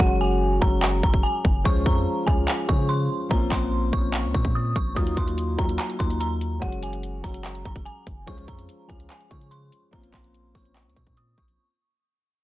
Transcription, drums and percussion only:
0.62 kick loud
0.83 clap loud
1.03 kick loud
1.14 kick medium
1.45 kick medium
1.65 kick loud
1.86 kick loud
2.27 kick medium
2.48 clap loud
2.69 kick loud
3.31 kick loud
3.52 kick loud
3.52 clap loud
3.93 kick loud
4.14 clap loud
4.34 kick loud
4.45 kick medium
4.76 kick medium
4.96 kick loud
4.96 closed hi-hat medium
5.07 closed hi-hat medium
5.17 kick loud
5.17 closed hi-hat medium
5.28 closed hi-hat medium
5.38 closed hi-hat medium
5.59 kick loud
5.59 closed hi-hat medium
5.69 closed hi-hat medium
5.79 clap loud
5.79 closed hi-hat medium
5.90 closed hi-hat medium
6.00 kick loud
6.00 closed hi-hat medium
6.10 closed hi-hat medium
6.21 closed hi-hat medium
6.41 closed hi-hat medium
6.62 kick loud
6.62 closed hi-hat medium
6.72 closed hi-hat medium
6.83 closed hi-hat medium
6.93 closed hi-hat medium
7.03 closed hi-hat medium
7.24 kick medium
7.24 open hi-hat medium
7.34 closed hi-hat medium
7.45 clap loud
7.45 closed hi-hat medium
7.55 closed hi-hat medium
7.65 kick loud
7.65 closed hi-hat medium
7.76 kick loud
7.76 closed hi-hat medium
7.86 closed hi-hat medium
8.07 kick medium
8.07 closed hi-hat medium
8.27 kick loud
8.27 closed hi-hat medium
8.38 closed hi-hat medium
8.48 kick loud
8.48 closed hi-hat medium
8.59 closed hi-hat medium
8.69 closed hi-hat medium
8.90 kick loud
8.90 closed hi-hat medium
9.00 closed hi-hat medium
9.10 clap loud
9.10 closed hi-hat medium
9.21 closed hi-hat medium
9.31 kick loud
9.31 closed hi-hat medium
9.41 closed hi-hat medium
9.52 closed hi-hat medium
9.72 closed hi-hat medium
9.93 kick loud
9.93 closed hi-hat medium
10.03 closed hi-hat medium
10.14 kick medium
10.14 clap loud
10.14 closed hi-hat medium
10.24 closed hi-hat medium
10.34 closed hi-hat medium
10.55 kick medium
10.55 open hi-hat medium
10.65 closed hi-hat medium
10.76 clap loud
10.76 closed hi-hat soft
10.83 closed hi-hat medium
10.90 closed hi-hat medium
10.96 kick loud
10.96 closed hi-hat medium
11.07 kick medium
11.07 closed hi-hat medium
11.17 closed hi-hat medium
11.38 kick loud
11.38 closed hi-hat medium
11.48 closed hi-hat medium

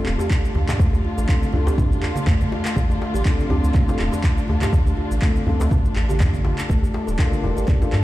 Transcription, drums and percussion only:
0.06 clap medium
0.06 djembe tone medium
0.19 djembe tone medium
0.19 shaker medium
0.30 kick loud
0.30 clap loud
0.30 shaker medium
0.45 shaker soft
0.55 high conga medium
0.55 djembe tone medium
0.69 clap loud
0.69 mid tom medium
0.69 djembe slap loud
0.69 shaker medium
0.79 kick loud
0.79 high conga medium
0.79 djembe bass loud
0.79 shaker medium
0.93 djembe tone medium
0.93 shaker soft
1.18 shaker medium
1.29 kick loud
1.29 clap loud
1.29 shaker medium
1.42 high conga medium
1.42 shaker soft
1.53 djembe tone medium
1.53 low conga medium
1.67 djembe slap medium
1.67 shaker medium
1.78 kick loud
1.78 mid tom medium
1.78 djembe tone loud
1.78 high conga loud
1.78 shaker medium
1.92 shaker soft
2.02 clap medium
2.02 djembe tone medium
2.15 high conga loud
2.15 shaker medium
2.26 kick loud
2.26 clap loud
2.26 mid tom medium
2.26 djembe slap medium
2.26 djembe bass medium
2.26 shaker medium
2.41 high conga loud
2.41 shaker soft
2.52 djembe slap medium
2.52 high conga medium
2.65 clap loud
2.65 shaker medium
2.76 kick loud
2.76 high conga medium
2.76 djembe bass medium
2.76 shaker medium
2.90 djembe tone medium
2.90 shaker soft
3.02 djembe slap medium
3.15 shaker medium
3.25 kick loud
3.25 clap loud
3.25 shaker medium
3.39 high conga medium
3.39 shaker soft
3.50 djembe tone medium
3.50 low conga medium
3.64 shaker medium
3.74 kick loud
3.74 clap medium
3.74 mid tom medium
3.74 high conga loud
3.74 low conga medium
3.74 shaker medium
3.89 djembe slap medium
3.89 shaker soft
3.99 clap medium
3.99 djembe tone medium
4.13 djembe tone medium
4.13 shaker medium
4.24 kick loud
4.24 clap loud
4.24 shaker medium
4.38 shaker soft
4.48 high conga medium
4.48 djembe tone loud
4.62 clap medium
4.62 mid tom medium
4.62 djembe slap medium
4.62 shaker medium
4.73 kick loud
4.73 high conga medium
4.73 djembe bass medium
4.73 shaker medium
4.87 djembe tone medium
4.87 shaker soft
5.11 shaker medium
5.22 kick loud
5.22 clap loud
5.22 shaker medium
5.36 high conga medium
5.36 shaker soft
5.47 djembe tone medium
5.47 low conga medium
5.61 djembe slap medium
5.61 shaker medium
5.71 kick loud
5.71 mid tom medium
5.71 high conga medium
5.71 djembe tone medium
5.71 shaker medium
5.85 shaker soft
5.96 clap medium
5.96 djembe tone medium
6.10 high conga loud
6.10 shaker medium
6.20 kick loud
6.20 clap loud
6.20 mid tom medium
6.20 djembe slap medium
6.20 djembe bass medium
6.20 shaker medium
6.34 high conga loud
6.34 shaker soft
6.44 djembe slap medium
6.44 high conga medium
6.58 clap medium
6.58 shaker medium
6.69 kick loud
6.69 high conga medium
6.69 djembe bass medium
6.69 shaker medium
6.83 djembe tone medium
6.83 shaker soft
6.94 djembe slap medium
7.08 shaker medium
7.19 kick loud
7.19 clap loud
7.19 shaker medium
7.32 high conga medium
7.32 shaker soft
7.43 djembe tone medium
7.43 low conga medium
7.58 shaker medium
7.67 kick loud
7.67 clap medium
7.67 mid tom medium
7.67 high conga loud
7.67 low conga medium
7.67 shaker medium
7.82 djembe slap medium
7.82 shaker soft
7.93 clap medium
7.93 djembe tone medium

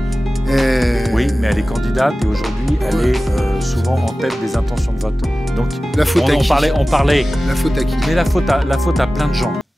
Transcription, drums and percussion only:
0.12 closed hi-hat medium
0.35 closed hi-hat medium
0.59 clap loud
0.59 closed hi-hat medium
0.82 kick loud
0.82 closed hi-hat medium
1.05 kick loud
1.05 closed hi-hat medium
1.29 closed hi-hat medium
1.52 kick loud
1.52 closed hi-hat medium
1.75 closed hi-hat medium
1.98 closed hi-hat medium
2.22 kick loud
2.22 closed hi-hat medium
2.45 clap loud
2.45 closed hi-hat medium
2.68 kick loud
2.68 closed hi-hat medium
2.92 closed hi-hat medium
3.04 kick medium
3.15 clap medium
3.15 open hi-hat medium
3.27 kick loud
3.38 kick loud
3.38 closed hi-hat medium
3.61 closed hi-hat medium
3.85 closed hi-hat medium
4.08 closed hi-hat medium
4.31 clap loud
4.31 closed hi-hat medium
4.54 kick loud
4.54 closed hi-hat medium
4.77 kick medium
4.77 closed hi-hat medium
5.01 closed hi-hat medium
5.24 kick loud
5.24 closed hi-hat medium
5.47 closed hi-hat medium
5.71 closed hi-hat medium
5.94 kick loud
5.94 closed hi-hat medium
6.17 clap loud
6.17 closed hi-hat medium
6.40 kick loud
6.40 closed hi-hat medium
6.64 closed hi-hat medium
6.76 kick medium
6.87 open hi-hat medium
6.99 kick medium
7.10 kick loud
7.10 closed hi-hat medium
7.10 crash loud
7.33 cross-stick medium
7.33 closed hi-hat medium
7.57 closed hi-hat medium
7.80 closed hi-hat medium
8.03 clap loud
8.03 closed hi-hat medium
8.26 kick loud
8.26 closed hi-hat medium
8.50 kick medium
8.50 closed hi-hat medium
8.62 cross-stick loud
8.73 closed hi-hat medium
8.96 kick loud
8.96 closed hi-hat medium
9.19 cross-stick medium
9.19 closed hi-hat medium
9.43 closed hi-hat medium

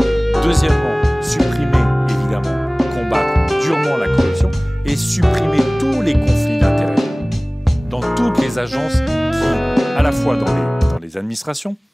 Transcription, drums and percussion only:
0.00 snare loud
0.34 closed hi-hat medium
0.56 kick medium
0.69 kick medium
0.69 closed hi-hat loud
1.03 kick medium
1.03 closed hi-hat medium
1.40 snare loud
1.40 closed hi-hat loud
1.74 kick loud
1.74 closed hi-hat medium
2.09 closed hi-hat loud
2.44 closed hi-hat medium
2.79 snare loud
2.79 closed hi-hat loud
3.14 closed hi-hat medium
3.36 kick medium
3.48 closed hi-hat loud
3.83 closed hi-hat medium
4.18 snare loud
4.18 closed hi-hat medium
4.41 kick medium
4.53 closed hi-hat medium
4.88 closed hi-hat medium
5.22 kick medium
5.22 closed hi-hat medium
5.58 snare loud
5.58 closed hi-hat loud
5.92 closed hi-hat medium
6.15 kick medium
6.27 kick medium
6.27 closed hi-hat loud
6.61 kick medium
6.61 closed hi-hat medium
6.97 snare loud
6.97 closed hi-hat medium
7.32 closed hi-hat medium
7.67 kick loud
7.67 closed hi-hat loud
8.02 closed hi-hat medium
8.38 snare loud
8.38 closed hi-hat medium
8.72 open hi-hat soft
8.94 kick medium
9.07 closed hi-hat loud
9.42 closed hi-hat medium
9.77 snare loud
9.77 closed hi-hat medium
9.99 kick medium
10.12 closed hi-hat medium
10.47 closed hi-hat medium
10.81 kick medium
10.81 closed hi-hat medium

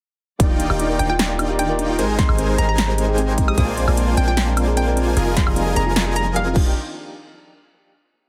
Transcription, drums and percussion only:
0.40 kick loud
0.40 closed hi-hat medium
0.60 closed hi-hat medium
0.70 high woodblock medium
0.79 closed hi-hat medium
0.99 closed hi-hat medium
1.19 snare loud
1.19 closed hi-hat medium
1.39 closed hi-hat medium
1.39 high woodblock medium
1.59 closed hi-hat medium
1.79 closed hi-hat medium
1.99 closed hi-hat medium
2.19 kick loud
2.19 snare medium
2.19 closed hi-hat medium
2.29 high woodblock medium
2.38 closed hi-hat medium
2.58 closed hi-hat medium
2.78 snare loud
2.78 closed hi-hat medium
2.98 closed hi-hat medium
3.18 closed hi-hat medium
3.38 kick medium
3.38 closed hi-hat medium
3.48 high woodblock medium
3.58 kick loud
3.58 closed hi-hat medium
3.78 closed hi-hat medium
3.88 high woodblock medium
3.97 closed hi-hat medium
4.17 closed hi-hat medium
4.37 snare loud
4.37 closed hi-hat medium
4.57 closed hi-hat medium
4.57 high woodblock medium
4.77 closed hi-hat medium
4.97 closed hi-hat medium
5.17 closed hi-hat medium
5.37 kick loud
5.37 snare medium
5.37 closed hi-hat medium
5.47 high woodblock medium
5.56 closed hi-hat medium
5.76 closed hi-hat medium
5.96 snare loud
5.96 closed hi-hat medium
6.16 closed hi-hat medium
6.36 closed hi-hat medium
6.56 kick loud
6.56 crash medium

